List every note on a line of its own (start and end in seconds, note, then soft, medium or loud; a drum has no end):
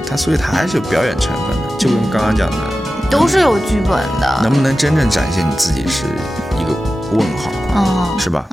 0.00 0.58 B3 medium
0.00 0.26 C#4 loud
0.00 0.59 C#4 medium
0.00 2.16 C#4 medium
0.00 1.17 E4 medium
0.00 0.60 F#4 medium
0.00 0.83 F#4 medium
0.00 1.17 F#4 medium
0.00 0.60 G#4 medium
0.00 1.17 G#4 medium
0.00 0.83 F#5 loud
0.00 closed hi-hat medium
0.05 muted fingered electric bass stroke soft
0.18 0.48 D#2 medium
0.18 closed hi-hat medium
0.18 high conga soft
0.36 kick medium
0.36 closed hi-hat medium
0.52 1.10 E4 loud
0.52 snare loud
0.52 muted conga soft
0.52 high conga medium
0.70 closed hi-hat medium
0.70 high conga medium
0.84 1.08 B3 medium
0.84 1.09 C#4 medium
0.84 1.10 F#4 medium
0.84 snare soft
0.84 open hi-hat medium
0.84 muted conga soft
0.84 low conga medium
0.88 1.10 G#4 medium
1.03 closed hi-hat medium
1.14 1.23 A4 medium
1.18 1.76 A1 loud
1.18 2.18 G#3 medium
1.18 3.83 A3 medium
1.18 2.09 B3 medium
1.18 2.10 C#4 medium
1.18 2.10 E4 medium
1.18 1.87 G#4 loud
1.18 2.11 G#4 medium
1.18 1.84 B4 medium
1.18 1.84 B5 loud
1.18 kick loud
1.18 closed hi-hat medium
1.18 muted conga soft
1.36 closed hi-hat soft
1.51 kick medium
1.51 closed hi-hat medium
1.51 muted conga soft
1.51 high conga medium
1.69 closed hi-hat medium
1.86 2.55 G#4 loud
1.86 snare loud
2.03 closed hi-hat medium
2.03 high conga medium
2.18 2.76 B1 medium
2.18 3.25 A3 medium
2.18 4.83 B3 medium
2.18 3.26 C#4 medium
2.18 3.26 D#4 medium
2.18 3.49 C#5 medium
2.18 4.82 D#5 medium
2.18 3.49 C#6 loud
2.18 closed hi-hat medium
2.18 low conga medium
2.22 3.27 G#5 medium
2.35 kick loud
2.35 closed hi-hat soft
2.52 2.69 B3 medium
2.52 2.69 G#4 medium
2.52 3.22 A4 loud
2.52 closed hi-hat medium
2.52 muted conga soft
2.70 2.85 C#4 medium
2.70 2.85 A4 medium
2.70 closed hi-hat medium
2.85 3.03 D#4 medium
2.85 3.03 B4 medium
2.85 closed hi-hat medium
2.85 high conga soft
3.03 3.82 A3 medium
3.03 3.81 F#4 soft
3.03 kick loud
3.03 closed hi-hat soft
3.19 3.47 C#2 medium
3.19 3.85 F#4 loud
3.19 snare loud
3.19 muted conga soft
3.19 high conga medium
3.36 closed hi-hat medium
3.36 high conga medium
3.51 3.75 A3 medium
3.51 3.75 C#4 medium
3.51 3.76 D#4 medium
3.51 3.76 G#4 medium
3.51 open hi-hat medium
3.51 muted conga soft
3.51 low conga medium
3.69 3.83 G#1 medium
3.69 kick medium
3.69 closed hi-hat medium
3.84 4.43 C#2 loud
3.84 4.84 C#3 medium
3.84 4.84 E3 medium
3.84 4.75 B3 medium
3.84 4.55 E4 loud
3.84 4.76 E4 medium
3.84 4.77 G#4 medium
3.84 4.50 B4 medium
3.84 4.76 D#5 medium
3.84 4.50 B5 loud
3.84 kick loud
3.84 closed hi-hat medium
3.84 muted conga soft
4.02 closed hi-hat soft
4.17 kick medium
4.17 closed hi-hat medium
4.17 high conga medium
4.36 closed hi-hat soft
4.52 4.70 E3 medium
4.52 4.69 C#4 medium
4.52 4.89 D#4 medium
4.52 snare loud
4.69 4.85 F#3 medium
4.69 4.85 D#4 medium
4.69 closed hi-hat medium
4.69 high conga medium
4.84 5.29 E2 medium
4.84 6.50 E3 medium
4.84 5.03 G#3 medium
4.84 5.92 B3 medium
4.84 5.92 C#4 medium
4.84 7.49 C#4 medium
4.84 5.03 E4 medium
4.84 6.50 F#4 medium
4.84 5.93 F#4 medium
4.84 6.16 G#4 medium
4.84 6.50 G#4 medium
4.84 5.93 G#4 medium
4.84 6.16 G#5 loud
4.84 closed hi-hat medium
4.84 muted conga soft
4.84 low conga medium
4.88 5.60 E4 medium
5.02 5.18 F#4 medium
5.02 kick medium
5.02 closed hi-hat soft
5.17 5.36 B3 medium
5.17 5.36 G#4 medium
5.17 kick medium
5.17 closed hi-hat loud
5.17 muted conga soft
5.37 5.50 D#2 medium
5.37 6.33 D#4 medium
5.37 6.33 B4 medium
5.37 closed hi-hat medium
5.51 closed hi-hat medium
5.51 high conga soft
5.69 5.83 C#2 medium
5.69 kick medium
5.69 closed hi-hat soft
5.85 6.01 C#2 medium
5.85 6.54 D#4 medium
5.85 snare loud
5.85 high conga medium
6.02 closed hi-hat medium
6.02 high conga medium
6.17 6.47 E1 medium
6.17 6.41 B3 medium
6.17 6.42 C#4 medium
6.17 6.42 F#4 medium
6.17 6.43 G#4 medium
6.17 open hi-hat medium
6.17 muted conga soft
6.17 low conga medium
6.36 closed hi-hat medium
6.49 7.09 A1 medium
6.49 8.27 A3 medium
6.49 7.41 B3 medium
6.49 7.51 B3 medium
6.49 6.58 C4 medium
6.49 7.42 E4 medium
6.49 7.21 E4 loud
6.49 7.17 A4 medium
6.49 7.17 A5 loud
6.49 kick loud
6.49 closed hi-hat medium
6.49 muted conga soft
6.54 7.45 C#4 medium
6.54 7.43 A4 medium
6.69 closed hi-hat soft
6.85 kick medium
6.85 closed hi-hat medium
6.85 muted conga soft
6.85 high conga medium
7.02 closed hi-hat soft
7.19 7.88 F#4 loud
7.19 snare loud
7.19 muted conga soft
7.35 closed hi-hat medium
7.35 high conga medium
7.50 8.10 B1 medium
7.50 8.27 A3 medium
7.50 8.27 B3 medium
7.50 8.27 C#4 medium
7.50 8.27 D#4 medium
7.50 8.27 G#4 medium
7.50 8.27 B4 medium
7.50 8.27 B5 loud
7.50 closed hi-hat medium
7.50 muted conga soft
7.50 low conga medium
7.69 kick loud
7.69 closed hi-hat soft
7.85 8.27 G#4 loud
7.85 closed hi-hat medium
8.05 closed hi-hat medium
8.19 8.27 C#2 medium
8.19 8.27 B3 medium
8.19 8.27 G#4 medium
8.19 closed hi-hat medium
8.19 high conga soft